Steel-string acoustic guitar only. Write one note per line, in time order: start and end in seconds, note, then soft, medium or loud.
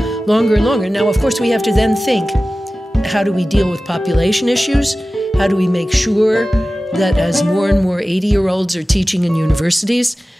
0.00 0.52 F#3 medium
0.00 0.18 E4 medium
0.37 0.55 D4 soft
0.37 0.58 A4 loud
0.58 1.12 A2 medium
0.58 0.77 E4 medium
0.95 1.20 E4 soft
0.95 1.17 A4 medium
1.17 1.72 E3 medium
1.21 1.38 E4 loud
1.41 3.17 G4 medium
1.55 2.13 E4 soft
1.75 2.31 A2 medium
2.14 2.73 E4 soft
2.34 2.90 E3 medium
2.74 2.92 E4 soft
2.95 3.50 A3 medium
2.95 3.53 C#4 medium
3.34 4.53 E5 soft
3.54 4.10 C#4 medium
3.54 4.15 C5 loud
3.94 5.31 G4 soft
4.14 4.70 E3 medium
4.56 4.74 E5 medium
4.74 5.29 C#4 medium
4.74 5.94 E5 medium
5.14 6.35 A4 soft
5.34 5.89 D3 medium
5.34 6.93 F#4 medium
5.93 6.49 D4 medium
6.33 6.94 C5 loud
6.33 7.70 D5 soft
6.53 7.08 A3 medium
6.92 7.13 D4 soft
6.92 7.13 E4 medium
7.16 7.33 D4 medium
7.34 7.73 D4 loud
8.32 8.87 E4 medium
8.89 9.45 E3 medium
9.29 9.62 C#5 medium
9.50 9.62 E4 medium